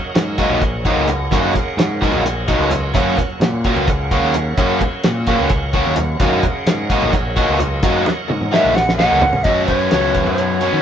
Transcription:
Already playing: tanpura F#2 C#3 F#3, tonewheel organ A#4 C#5 D#5 F#5
0.03 low conga
0.15 fingered electric bass G#2, tanpura F#3, muted overdriven electric guitar stroke, snare, closed hi-hat
0.26 low conga
0.38 overdriven electric guitar F#3 A#3 D#4 F#4, kick, closed hi-hat
0.49 fingered electric bass A#1, high conga, low conga
0.62 muted overdriven electric guitar stroke, kick, closed hi-hat
0.78 tanpura F#2
0.85 overdriven electric guitar F#3 A#3 D#4 F#4, kick, closed hi-hat
0.97 fingered electric bass C#2
1.08 muted overdriven electric guitar stroke, closed hi-hat, low conga
1.31 fingered electric bass F#2, overdriven electric guitar F#3 A#3 D#4 F#4, kick, closed hi-hat, high conga, low conga
1.40 tanpura C#3
1.53 muted overdriven electric guitar stroke, kick, closed hi-hat, low conga
1.77 fingered electric bass G#2, muted overdriven electric guitar stroke, snare, closed hi-hat, low conga
2.00 tanpura F#3, overdriven electric guitar F#3 A#3 D#4 F#4, kick, closed hi-hat, low conga
2.12 fingered electric bass A#1, high conga, low conga
2.25 muted overdriven electric guitar stroke, closed hi-hat
2.48 overdriven electric guitar F#3 A#3 D#4 F#4, kick, closed hi-hat
2.59 fingered electric bass C#2, low conga
2.65 tanpura F#3
2.71 muted overdriven electric guitar stroke, closed hi-hat, low conga
2.83 low conga
2.94 fingered electric bass F#2, overdriven electric guitar F#3 A#3 C#4 F#4, tonewheel organ A#4 C#5, kick, closed hi-hat, high conga
3.17 muted overdriven electric guitar stroke, kick, closed hi-hat, low conga
3.26 tanpura F#2, low conga
3.40 fingered electric bass A#2, muted overdriven electric guitar stroke, snare, closed hi-hat
3.52 low conga
3.64 overdriven electric guitar F#3 A#3 C#4 F#4, kick, closed hi-hat
3.76 fingered electric bass C#2, high conga, low conga
3.87 tanpura C#3, muted overdriven electric guitar stroke, kick, closed hi-hat
4.11 overdriven electric guitar F#3 A#3 C#4 F#4, kick, closed hi-hat
4.23 fingered electric bass D#2
4.34 muted overdriven electric guitar stroke, closed hi-hat, low conga
4.49 tanpura F#3
4.57 fingered electric bass F#2, overdriven electric guitar F#3 A#3 C#4 F#4, kick, closed hi-hat, high conga
4.80 muted overdriven electric guitar stroke, kick, closed hi-hat, low conga
4.95 low conga
5.04 fingered electric bass A#2, muted overdriven electric guitar stroke, snare, closed hi-hat
5.12 tanpura F#3
5.18 low conga
5.27 overdriven electric guitar F#3 A#3 C#4 F#4, kick, snare, closed hi-hat
5.39 fingered electric bass C#2, high conga, low conga
5.50 muted overdriven electric guitar stroke, kick, closed hi-hat
5.73 tanpura F#2, overdriven electric guitar F#3 A#3 C#4 F#4, kick, closed hi-hat
5.86 fingered electric bass D#2
5.96 muted overdriven electric guitar stroke, closed hi-hat, low conga
6.20 fingered electric bass F#2, overdriven electric guitar F#3 A#3 D#4 F#4, tonewheel organ C#5 D#5, kick, closed hi-hat, high conga
6.35 tanpura C#3
6.43 muted overdriven electric guitar stroke, kick, closed hi-hat, low conga
6.55 low conga
6.66 fingered electric bass G#2, muted overdriven electric guitar stroke, snare, closed hi-hat
6.80 low conga
6.90 overdriven electric guitar F#3 A#3 D#4 F#4, kick, closed hi-hat
6.97 tanpura F#3
7.02 fingered electric bass A#1, high conga, low conga
7.13 muted overdriven electric guitar stroke, kick, closed hi-hat
7.36 overdriven electric guitar F#3 A#3 D#4 F#4, kick, closed hi-hat
7.49 fingered electric bass C#2
7.59 tanpura F#3, muted overdriven electric guitar stroke, closed hi-hat, low conga
7.83 fingered electric bass F#2, overdriven electric guitar F#3 A#3 D#4 F#4, kick, closed hi-hat, high conga
8.06 muted overdriven electric guitar stroke, snare, low conga
8.21 tanpura F#2
8.28 fingered electric bass G#2, muted overdriven electric guitar stroke, high tom
8.41 mid tom
8.52 overdriven electric guitar F#3 A#3 D#4 F#4, flute E5, snare, low conga
8.64 fingered electric bass A#1, high conga
8.75 flute F#5, muted overdriven electric guitar stroke, snare, low conga
8.82 tanpura C#3
8.89 snare
8.96 overdriven electric guitar F#3 A#3 D#4 F#4, flute F#5, snare, high conga
9.09 fingered electric bass C#2, high conga
9.21 muted overdriven electric guitar stroke, floor tom, low conga
9.33 floor tom, low conga
9.43 fingered electric bass F#2, overdriven electric guitar F#3 B3, tonewheel organ F#4 B4 C#5, flute D#5, kick, closed hi-hat, high conga
9.47 overdriven electric guitar C#4 F#4
9.66 overdriven electric guitar C#4 F#4, flute C#5, kick, closed hi-hat, low conga
9.72 overdriven electric guitar B3
9.80 low conga
9.91 fingered electric bass C#2, overdriven electric guitar F#3 B3 C#4, snare, closed hi-hat
9.95 overdriven electric guitar F#4
10.15 kick, closed hi-hat
10.26 fingered electric bass F#2, high conga, low conga
10.33 flute C#5
10.38 closed hi-hat
10.60 overdriven electric guitar B3 C#4 F#4, closed hi-hat, low conga
10.73 fingered electric bass D#3, low conga

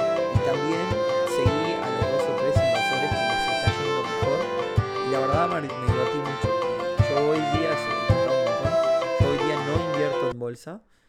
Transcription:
Already playing: harmonium G2 D3, accordion E5, fiddle E5
0.00 bouzouki G2 E3 C4 E4
0.16 bouzouki E3 C4 E4, accordion C5, fiddle C5, bodhran
0.34 bouzouki A2 F3 C4 F4, accordion B4, fiddle B4, bodhran
0.53 bouzouki F3 C4 F4, accordion A4, fiddle A4, bodhran
0.71 bouzouki A2 F3 C4 F4, bodhran
0.90 bouzouki A2 F3 C4 F4, accordion C5, fiddle C5, bodhran
1.01 accordion C5
1.08 bouzouki A2 F3 C4 F4, bodhran
1.14 accordion C5
1.26 bouzouki F3 C4 F4, accordion B4, fiddle B4, bodhran
1.45 harmonium G2 D3, bouzouki A2 E3 C4 E4, accordion A4, fiddle A4, bodhran
1.64 bouzouki E3 C4 E4, bodhran
1.82 bouzouki A2 E3 C4 E4, fiddle A4, bodhran
2.00 bouzouki A2 E3 C4 E4, accordion C5, fiddle C5, bodhran
2.18 bouzouki A2 E3 C4 E4, accordion B4, fiddle B4, bodhran
2.37 bouzouki E3 C4 E4, accordion C5, fiddle C5, bodhran
2.55 bouzouki G2 E3 C4 E4, accordion E5, fiddle E5, bodhran
2.74 bouzouki E3 C4 E4, accordion G5, fiddle G5, bodhran
2.93 bouzouki G2 E3 C4 E4, bodhran
3.02 accordion A5
3.09 bouzouki E3 C4 E4, accordion G5, bodhran
3.13 bouzouki G2, fiddle G5
3.30 bouzouki G2 E3 C4 E4, bodhran
3.48 bouzouki E3 C4 E4, bodhran
3.65 bouzouki A2 F3 C4 F4, accordion A4, fiddle A4, bodhran
3.85 bouzouki F3 C4 F4, bodhran
4.04 bouzouki A2 F3 C4 F4, accordion A4, fiddle A4, bodhran
4.21 bouzouki A2 F3 C4 F4, accordion C5, fiddle C5, bodhran
4.40 bouzouki A2 F3 C4 F4, accordion B4, fiddle B4, bodhran
4.58 bouzouki F3 C4 F4, fiddle A4, bodhran
4.76 bouzouki G2 D3 B3 D4, accordion G4, fiddle G4, bodhran
4.94 bouzouki D3 B3 D4, bodhran
5.14 bouzouki G2 D3 B3 D4, bodhran
5.32 bouzouki G2 D3 B3 D4, bodhran
5.50 bouzouki G2 D3 B3 D4, bodhran
5.69 bouzouki D3 B3 D4, bodhran
5.87 bouzouki A2 F3 C4 F4, accordion A4, fiddle A4, bodhran
6.05 bouzouki F3 C4 F4, bodhran
6.25 bouzouki A2 F3 C4 F4, fiddle A4, bodhran
6.43 bouzouki A2 F3 C4 F4, accordion C5, fiddle C5, bodhran
6.61 bouzouki A2 F3 C4 F4, accordion B4, fiddle B4, bodhran
6.79 bouzouki F3 C4 F4, accordion C5, fiddle C5, bodhran
6.98 bouzouki A2 D3 A3 F4, accordion D5, fiddle D5, bodhran
7.16 bouzouki D3 A3 F4, fiddle F5, accordion F5, bodhran
7.30 fiddle E5
7.34 bouzouki A2 D3 A3 F4, accordion F5, fiddle F5, bodhran
7.52 bouzouki A2 D3 A3 F4, accordion D5, fiddle D5, bodhran
7.71 bouzouki A2 D3 A3 F4, bodhran
7.90 bouzouki D3 A3 F4, bodhran
8.08 bouzouki G2 E3 C4 E4, accordion C5, fiddle C5, bodhran
8.27 bouzouki E3 C4 E4, accordion C5, fiddle C5, bodhran
8.46 bouzouki G2 E3 C4 E4, fiddle D5, accordion D5, bodhran
8.65 bouzouki G2 E3 C4 E4, accordion E5, fiddle E5, bodhran
8.83 bouzouki G2 E3 C4 E4, bodhran
9.01 bouzouki E3 C4 E4, accordion C5, fiddle C5, bodhran
9.20 bouzouki A2 F3 C4 F4, accordion B4, fiddle B4, bodhran
9.39 bouzouki F3 C4 F4, accordion A4, fiddle A4, bodhran
9.57 bouzouki A2 F3 C4 F4, bodhran
9.68 accordion B4
9.75 bouzouki A2 F3 C4 F4, accordion C5, fiddle C5, bodhran
9.94 bouzouki A2 F3 C4 F4, bodhran
10.12 bouzouki F3 C4 F4, fiddle B4, accordion B4

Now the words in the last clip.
y también seguí a los dos o tres inversores que les está yendo mejor. Y la verdad me, divertí mucho. Eh, yo hoy día, he contado un montón, yo hoy día no invierto en bolsa.